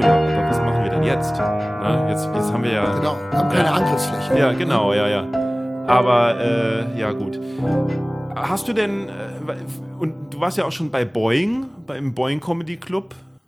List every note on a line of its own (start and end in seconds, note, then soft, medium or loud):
0.02 1.36 D#2 medium
0.02 3.27 A#4 medium
0.02 3.26 F5 loud
0.50 1.38 A#2 medium
0.95 1.39 D#3 medium
1.39 2.77 G#2 medium
1.86 2.78 D#3 medium
2.34 2.80 G#3 medium
2.83 4.28 G2 medium
3.32 4.29 D3 medium
3.32 3.54 F5 medium
3.57 3.79 G5 medium
3.80 4.29 B3 medium
3.80 4.27 A5 medium
4.30 6.43 C3 soft
4.30 5.85 E4 soft
4.30 5.38 C5 medium
4.82 5.87 G3 soft
5.33 7.62 C4 soft
5.33 5.89 E5 medium
5.88 7.02 G3 soft
5.88 7.15 D5 medium
6.45 7.63 C3 soft
7.04 7.65 G3 soft
7.58 11.41 C2 soft
7.58 11.45 G2 soft
7.65 11.48 E3 soft
7.65 11.51 D4 soft
7.65 11.49 G5 soft
7.71 11.54 G4 soft
7.71 11.57 C5 soft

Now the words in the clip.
ja, aber was machen wir denn jetzt? Ne? Jetzt, jetzt haben wir ja. Genau, wir haben keine Ja. Angriffsfläche. Ja, genau, ja, ja. Aber äh, ja, gut. Hast du denn, äh, und du warst ja auch schon bei Boeing, beim Boeing Comedy Club.